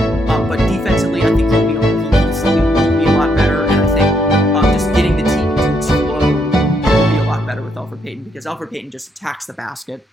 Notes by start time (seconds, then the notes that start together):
Already playing: A1 A3 E4 A4 C#5
0.00 B3
0.13 taiko
0.28 A1 A2 A4 C#5 E5
0.44 taiko low-mid
0.57 A1 A2 A4 C#5 E5, taiko
0.89 A1 A2 C#4 A4 C#5 E5, taiko
1.20 A1 A2 E4 A4 C#5 E5
1.35 taiko
1.51 A1 A2 A4 C#5 E5
1.82 A1 A2 A4 C#5 E5
2.12 G1 G2 B3 D4 G4 B4 D5 G5, taiko
2.43 G1 G2 E4 B4 D5 G5
2.59 taiko
2.75 G1 G2 B4 D5 G5
2.90 taiko low-mid
3.06 G1 G2 B4 D5 G5, taiko
3.36 G1 G2 D4 B4 D5 G5, taiko
3.68 G1 G2 B4 D5 G5
3.84 taiko
4.00 G1 G2 B4 D5 G5
4.30 G1 G2 B4 D5 G5
4.62 D2 G3 F#4 B4 D5 F#5, taiko
4.93 D2 A3 B4 D5 F#5
5.09 taiko
5.25 D2 B4 D5 F#5
5.41 taiko low-mid
5.57 D2 B4 D5 F#5, taiko
5.88 D2 B3 B4 D5 F#5, taiko
6.20 D2 D4 B4 D5 F#5
6.53 D2 B4 D5 F#5, taiko high
6.70 taiko high
6.86 A1 A2 A3 C#4 E4 A4 C#5 E5 A5, taiko